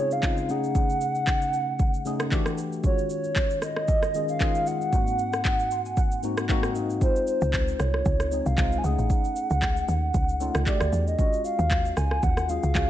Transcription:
Already playing: C#3 G#3 C4 F4 C#5
0.00 D#4 G#4
0.11 F5, shaker
0.23 C#3 G#3 C4 D#4 F4, kick, clap, shaker
0.37 shaker
0.49 C#3 A3 C#4 D#4 G#4 F#5, shaker
0.64 shaker
0.75 kick, shaker
0.90 shaker
1.01 shaker
1.15 shaker
1.27 kick, clap, shaker
1.42 shaker
1.54 shaker
1.79 kick, shaker
1.94 shaker
2.05 C#3 A3 C#4 D#4 G#4, shaker
2.20 cross-stick, shaker
2.31 E3 A3 D4 F#4 G4, kick, clap, shaker
2.46 cross-stick, shaker
2.58 shaker
2.72 shaker
2.83 D#3 G#3 C#4 F4 F#4 C#5, kick, shaker
2.98 shaker
3.10 C#5, shaker
3.24 shaker
3.35 kick, clap, shaker
3.50 shaker
3.62 D#5, cross-stick, shaker
3.76 cross-stick
3.88 kick, shaker
4.03 cross-stick, shaker
4.14 D#3 G#3 C#4 F4 G#4, shaker
4.29 F5, shaker
4.40 D#3 G#3 C#4 F4 G#4, kick, clap, shaker
4.55 shaker
4.67 F#5, shaker
4.81 shaker
4.92 G#2 A#3 C4 D#4 F#4, kick, shaker
5.07 shaker
5.19 shaker
5.33 cross-stick, shaker
5.45 kick, clap, shaker
5.59 shaker
5.71 C6, shaker
5.85 G#5, shaker
5.97 F#5, kick, shaker
6.12 shaker
6.23 G#2 A#3 C4 D#4 F#4, shaker
6.37 cross-stick, shaker
6.49 G#2 A#3 C4 D#4 F#4 F5, kick, clap, shaker
6.63 cross-stick, shaker
6.75 D#5, shaker
6.90 shaker
7.01 G#3 C4 D#4 F4 C5, kick, shaker
7.16 shaker
7.27 C5, shaker
7.41 C#2, shaker
7.53 kick, clap, shaker
7.68 shaker
7.80 C2 C#5, cross-stick, shaker
7.94 cross-stick
8.05 C#2, kick, shaker
8.20 cross-stick, shaker
8.32 G#3 C4 D#4 G#4, shaker
8.46 C2 F5, shaker
8.58 C2 G#3 C4 D#4 F4, kick, clap, shaker
8.72 shaker
8.78 G#5
8.84 C#2 A3 C#4 D#4 G#4 F#5, shaker
8.99 A1, shaker
9.10 kick, shaker
9.24 shaker
9.36 shaker
9.50 C#2, shaker
9.62 kick, clap, shaker
9.77 shaker
9.88 D#2, shaker
10.14 C#2, kick, shaker
10.29 shaker
10.40 A3 C#4 D#4 F4, shaker
10.55 C#2, cross-stick, shaker
10.66 A3 D4 F#4 G4 D5, kick, clap, shaker
10.80 D2, cross-stick, shaker
10.92 E2, shaker
11.07 D#5, shaker
11.18 G#3 C#4 F4 F#4, kick, shaker
11.33 shaker
11.45 F5, shaker
11.59 D#2, shaker
11.70 kick, clap, shaker
11.85 shaker
11.97 C#2 G#5, cross-stick, shaker
12.11 cross-stick
12.23 D#2 F#5, kick, shaker
12.37 cross-stick, shaker
12.49 G#3 C#4 F4 G#4 F5, shaker
12.63 C#2, shaker
12.75 C#2 G#3 C#4 F4 F#4, kick, clap, shaker

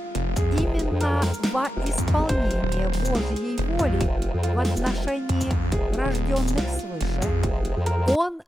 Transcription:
Already playing: F4
0.15 F1, closed hi-hat
0.36 F2 G#4, kick, closed hi-hat, shaker
0.58 F1, kick, closed hi-hat
0.79 closed hi-hat
0.91 F2
1.01 A#4, closed hi-hat
1.22 snare, open hi-hat
1.34 shaker
1.43 snare, closed hi-hat
1.65 closed hi-hat
1.76 F1
1.86 closed hi-hat
1.98 F2, kick, shaker
2.08 kick, closed hi-hat
2.19 G#1
2.29 F1 C5, kick, closed hi-hat
2.51 closed hi-hat
2.62 D#1
2.72 closed hi-hat
2.93 D#1, open hi-hat
3.05 shaker
3.15 C2 G#4, snare, closed hi-hat
3.36 closed hi-hat
3.58 F1, closed hi-hat
3.79 F2 F4, kick, closed hi-hat, shaker
4.01 F1, kick, closed hi-hat
4.22 closed hi-hat
4.34 F2
4.43 F4, closed hi-hat
4.65 snare, open hi-hat
4.77 F1, shaker
4.86 snare, closed hi-hat
5.08 closed hi-hat
5.29 F2, closed hi-hat
5.41 kick, shaker
5.51 kick, closed hi-hat
5.72 F1 G#4, kick, closed hi-hat
5.93 closed hi-hat
6.05 D#1
6.15 closed hi-hat
6.36 D#1, open hi-hat
6.48 shaker
6.58 C2 F4, snare, closed hi-hat
6.79 closed hi-hat
7.01 F1, closed hi-hat
7.22 F2 G#4, kick, closed hi-hat, shaker
7.43 F1, kick, closed hi-hat
7.65 closed hi-hat
7.76 F2
7.86 A#4, closed hi-hat
8.08 snare, open hi-hat

